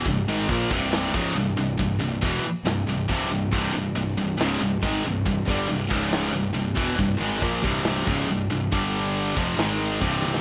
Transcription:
<<
  \new Staff \with { instrumentName = "Distorted electric guitar" } { \clef bass \time 4/4 \tempo 4 = 138 <c, g,>8 <aes, ees aes>8 <bes, f bes>8 <c, g, c>4 <des, aes, des>8 <c, g,>8 <c, g,>8 | <c, g,>8 <c, g,>8 <e, b, e>8 r8 <c, g,>8 <c, g,>8 <c, g, c>8 <c, g,>8 | <c, g, c>8 <c, g,>8 <c, g,>8 <c, g,>8 <des, aes, des>8 <c, g,>8 <aes, ees aes>8 <c, g,>8 | <c, g,>8 <g, d g>8 <c, g,>8 <des, aes, des>4 <c, g,>8 <c, g,>8 <e, b, e>8 |
<c, g,>8 <aes, ees aes>8 <bes, f bes>8 <c, g, c>4 <des, aes, des>8 <c, g,>8 <c, g,>8 | <g, d g>4. <f, c f>8 <aes, ees aes>4 <c, g, c>4 | }
  \new Staff \with { instrumentName = "Distorted electric guitar" } { \clef bass \time 4/4 <c, g,>8 <aes, ees aes>8 <bes, f bes>8 <c, g, c>4 <des, aes, des>8 <c, g,>8 <c, g,>8 | <c, g,>8 <c, g,>8 <e, b, e>8 r8 <c, g,>8 <c, g,>8 <c, g, c>8 <c, g,>8 | <c, g, c>8 <c, g,>8 <c, g,>8 <c, g,>8 <des, aes, des>8 <c, g,>8 <aes, ees aes>8 <c, g,>8 | <c, g,>8 <g, d g>8 <c, g,>8 <des, aes, des>4 <c, g,>8 <c, g,>8 <e, b, e>8 |
<c, g,>8 <aes, ees aes>8 <bes, f bes>8 <c, g, c>4 <des, aes, des>8 <c, g,>8 <c, g,>8 | <g, d g>4. <f, c f>8 <aes, ees aes>4 <c, g, c>4 | }
  \new Staff \with { instrumentName = "Distorted electric guitar" } { \clef bass \time 4/4 <c, g,>8 <aes, ees aes>8 <bes, f bes>8 <c, g, c>4 <des, aes, des>8 <c, g,>8 <c, g,>8 | <c, g,>8 <c, g,>8 <e, b, e>8 r8 <c, g,>8 <c, g,>8 <c, g, c>8 <c, g,>8 | <c, g, c>8 <c, g,>8 <c, g,>8 <c, g,>8 <des, aes, des>8 <c, g,>8 <aes, ees aes>8 <c, g,>8 | <c, g,>8 <g, d g>8 <c, g,>8 <des, aes, des>4 <c, g,>8 <c, g,>8 <e, b, e>8 |
<c, g,>8 <aes, ees aes>8 <bes, f bes>8 <c, g, c>4 <des, aes, des>8 <c, g,>8 <c, g,>8 | <g, d g>4. <f, c f>8 <aes, ees aes>4 <c, g, c>4 | }
  \new Staff \with { instrumentName = "Picked electric bass" } { \clef bass \time 4/4 c,,8 aes,,8 bes,,8 c,,4 des,,8 c,,8 c,,8 | c,,8 c,,8 e,,8 r8 c,,8 c,,8 c,,8 c,,8 | c,,8 c,,8 c,,8 c,,8 des,,8 c,,8 aes,,8 c,,8 | c,,8 g,,8 c,,8 des,,4 c,,8 c,,8 e,,8 |
c,,8 aes,,8 bes,,8 c,,4 des,,8 c,,8 c,,8 | g,,4. f,,8 aes,,4 c,,4 | }
  \new DrumStaff \with { instrumentName = "Drums" } \drummode { \time 4/4 <cymc bd>4 <cymc bd>8 bd8 <cymc sn>8 bd8 cymc4 | <cymc bd>4 <cymc bd>4 <cymc sn>4 <cymc bd>4 | <cymc bd>4 cymc4 <cymc sn>4 <cymc bd>4 | <cymc bd>8 bd8 cymc8 bd8 <cymc sn>4 cymc8 bd8 |
<cymc bd>4 <cymc bd>8 bd8 <cymc sn>8 bd8 cymc4 | <cymc bd>4 cymc8 bd8 <cymc sn>4 <cymc bd>8 tommh16 sn16 | }
>>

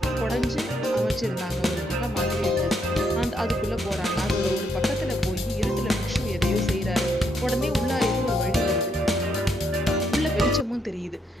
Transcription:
<<
  \new Staff \with { instrumentName = "Clean electric guitar" } { \time 4/4 \key f \dorian \tempo 4 = 113 <ees' bes' c''>8 r16 <ees' bes' c''>16 r16 <ees' bes' d''>16 <ees' bes' c''>16 r8 <ees' bes' c''>16 <ees' bes' c''>16 r8 <ees' bes' d''>16 <ees' bes' c''>16 r16 | <ees' aes' c''>8 r16 <ees' aes' d''>16 r16 <ees' aes' c''>16 <ees' aes' d''>16 r8 <ees' aes' c''>16 <ees' aes' c''>16 r8. <ees' aes' c''>16 r16 | r1 | r1 |
<f' g' d''>8 r16 <f' g' d''>16 r16 <f' g' ees''>16 <f' g' d''>16 r8 <f' g' d''>16 <f' g' d''>16 r8 <f' g' ees''>16 <ees' f' b'>16 r16 | }
  \new Staff \with { instrumentName = "FM electric piano" } { \time 4/4 \key f \dorian << { r1 | r1 | r1 | r2 <g' c''>16 <aes' d''>16 <g' c'' aes''>16 <f' bes'>16 g''8 f''8 |
r1 | } \\ { <bes d' ees' g' c''>8 <bes d' ees' g' bes'>8 r8 <bes d' ees' g' c''>4. r4 | <aes ees' f' g' c''>8 <aes ees' f' g' c''>8 r8 <aes ees' f' g' d'' ees''>4. r4 | <aes ees' f' g' c''>4. r4 <aes ees' f' g' b' c''>4 r8 | <aes d' f' g' c''>4. r4. <bes d' f' aes' c''>4 |
<bes ees' f' fis' g' d''>4. r4 <bes ees' f' g' d''>4 <bes b ees' f' aes' d''>8 | } >> }
  \new Staff \with { instrumentName = "Fretless electric bass" } { \clef bass \time 4/4 \key f \dorian c,8. c,16 r16 c16 r16 bes,16 r16 c16 r16 c,16 ees,8 c,8 | f,,8. f,,16 r16 f,16 r16 ees,16 r16 f,16 f,,16 aes,,16 f,16 ees,16 r16 c,16 | f,,8 r16 f,,16 g,,8 aes,,8 g,,8 c,8 aes,,8 f,,8 | bes,,8 r16 bes,,16 c,8 d,8 c,8 f,8 bes,,8 bes,,8 |
ees,8 r16 ees,16 f,8 g,8 ees,8 f,8 d,8 g,,8 | }
  \new DrumStaff \with { instrumentName = "Drums" } \drummode { \time 4/4 <hh bd>16 hh16 hh16 <hh bd>16 sn16 hh16 hh16 hh16 <hh bd>16 hh16 <hh sn>16 <hh sn>16 sn16 hh16 hh16 hh16 | hh16 <hh sn>16 hh16 hh16 sn16 hh16 <hh bd>16 hh16 <hh bd>16 hh16 <hh bd>16 hh16 sn16 sn16 sn16 sn16 | <cymc bd>16 <hh sn>16 hh16 hh16 sn16 hh16 hh16 <hh bd>16 hh16 hh16 <hh bd>16 hh16 sn16 hh16 <hho bd>16 hh16 | <hh bd>16 <hh sn>16 <hh bd>16 hh16 sn16 hh16 <hh bd>16 <hh sn>16 hh16 hh16 <hh bd sn>16 <hh sn>16 sn16 hh16 hho16 hh16 |
<hh bd>16 <hh sn>16 hh16 hh16 sn16 hh16 hh16 <hh bd sn>16 hh16 hh16 <hh bd>16 <hh sn>16 sn16 hh16 <hho bd>16 hh16 | }
>>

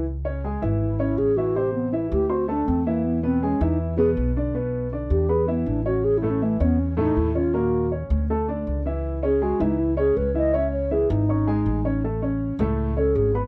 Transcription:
<<
  \new Staff \with { instrumentName = "Alto flute" } { \time 4/4 \key cis \minor \tempo 4 = 160 r2 e'4 gis'8 fis'8 | g'8 b8 e'8 g'8 fis'8 d'8 bis8 ais8 | b8 bis8 cis'8 dis'8 e'8 gis'8 r4 | r4. g'8 gis'8 b8 d'8 fis'8 |
\tuplet 3/2 { gis'8 e'8 cis'8 } a8 b8 cis'8 dis'8 e'8 eis'8 | fis'4 r2. | r8 gis'8 fis'8 dis'8 e'8 gis'8 b'8 dis''8 | e''8 cis''8 gis'8 dis'2~ dis'8 |
r2 r8 a'8 gis'8 r8 | }
  \new Staff \with { instrumentName = "Upright piano" } { \time 4/4 \key cis \minor r8 <cis cis' cis''>8 <gis gis' gis''>8 <e e' e''>4 <cis cis' cis''>4 <e e' e''>8 | <c c' c''>4 <e e' e''>4 <bis bis' bis''>8 <a a' a''>4 <e e' e''>8~ | <e e' e''>8 <b, b b'>8 <gis gis' gis''>8 <e e' e''>4 <b, b b'>4 <d d' d''>8 | <b, b b'>4 <d d' d''>4 <b b' b''>8 <e e' e''>4 <cis cis' cis''>8~ |
<cis cis' cis''>8 <a, a a'>8 <e e' e''>8 <cis cis' cis''>4 <a, a a'>4 <cis cis' cis''>8 | <ais, ais ais'>4 <cis cis' cis''>4 <a a' a''>8 <d d' d''>4 <e e' e''>8~ | <e e' e''>8 <cis cis' cis''>8 <gis gis' gis''>8 <e e' e''>4 <cis cis' cis''>4 <e e' e''>8 | <cis cis' cis''>4 <e e' e''>4 <cis' cis'' cis'''>8 <gis gis' gis''>4 <cis cis' cis''>8 |
<a a' a''>8 <cis cis' cis''>4 <a, a a'>4 <cis cis' cis''>4 <b b' b''>8 | }
  \new Staff \with { instrumentName = "Upright bass" } { \clef bass \time 4/4 \key cis \minor cis,4. gis,,4. a,,4~ | a,,4. d,4. e,4~ | e,4. e,4. b,,4~ | b,,4. e,4. a,,4~ |
a,,4. e,4. dis,4~ | dis,4. d,4. cis,4~ | cis,4. cis,4. cis,4~ | cis,4. gis,,4. a,,4~ |
a,,4. cis,4. gis,,4 | }
>>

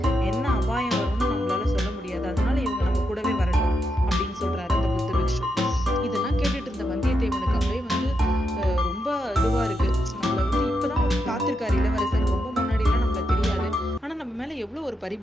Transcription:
<<
  \new Staff \with { instrumentName = "Synth bell" } { \time 4/4 \key a \minor \tempo 4 = 103 c'''16 r8 d'''16 r16 c'''16 c'''16 r16 d'''16 r16 d'''16 r4 r16 | r8 c'''16 r8. c'''16 r16 a''8. r16 d'''8. r16 | c'''16 r8 d'''16 r16 c'''16 c'''16 r16 d'''16 r16 d'''16 r4 r16 | r8 c'''16 r8. c'''16 r16 a''8. r16 d'''8. r16 |
e'''16 r8 c'''16 r8 d'''16 e'''16 d'''16 r8 b''16 r8 b''16 r16 | r8 c'''16 r8. e'''16 r16 d'''16 r8 e'''16 r8 d'''16 r16 | }
  \new Staff \with { instrumentName = "Synth stab" } { \time 4/4 \key a \minor <c' e' a' c''>16 r8 <c' e' a' c''>16 r8 <c' e' a' c''>16 r16 <b d' g' b'>4.~ <b d' g' b'>16 r16 | <a c' f' a'>16 r8 <a c' f' a'>16 r8 <a c' f' a'>16 r16 <a d' fis' a'>4.~ <a d' fis' a'>16 r16 | <a c' e' a'>16 r8 <a c' e' a'>16 r8 <a c' e' a'>16 r16 <g b d' g'>4.~ <g b d' g'>16 r16 | <a c' f' a'>16 r8 <a c' f' a'>16 r8 <a c' f' a'>16 r16 <a d' fis' a'>4 r4 |
<a c' e' a'>16 r8 <a c' e' a'>8. <a c' e' a'>8 <g b d' g'>8. <g b d' g'>16 r16 <g b d' g'>16 r8 | <a c' f' a'>16 r8 <a c' f' a'>8. <a c' f' a'>8 <a d' fis' a'>8. <a d' fis' a'>16 r16 <a d' fis' a'>16 r8 | }
  \new Staff \with { instrumentName = "Bass clarinet" } { \clef bass \time 4/4 \key a \minor a,8. b,8 r16 a,16 r16 g,8. g,16 r8 c,8 | f,8. e,8 r16 f,16 r16 d,8. d,8 r16 e,16 r16 | a,8. b,8 r16 a,16 r16 g,8. g,16 r8 c,8 | f,8. e,8 r16 f,16 r16 d,8. d,16 r4 |
a,8. b,8 r16 a,16 r16 g,8. g,8 r16 g,16 r16 | f,8. e,8 r16 f,16 r16 d,8. e,8. d,8 | }
  \new DrumStaff \with { instrumentName = "Drums" } \drummode { \time 4/4 <hh bd>8 hh16 bd16 hh8 <hc hh sn>16 bd16 hh8 hh16 bd16 <hc hh sn>8 hh8 | <hh bd>8 hh16 bd16 hh8 hh16 bd16 <hh bd>8 hh16 bd16 <hc hh sn>8 hh8 | <hh bd>8 hh16 bd16 hh8 <hc hh sn>16 bd16 hh8 hh16 bd16 <hc hh sn>8 hh8 | <hh bd>8 hh16 bd16 <hh sn>8 <hc hh sn>16 bd16 <hh bd>8 hh16 <bd ss>16 r4 |
<cymc hh bd>8 hh16 bd16 hh8 <hc hh sn>16 bd16 hh8 hh16 bd16 <hc hh sn>8 hh8 | <hh bd>8 hh16 bd16 hh8 hh16 bd16 <hh bd>8 hh16 bd16 <hc hh sn>8 hh8 | }
>>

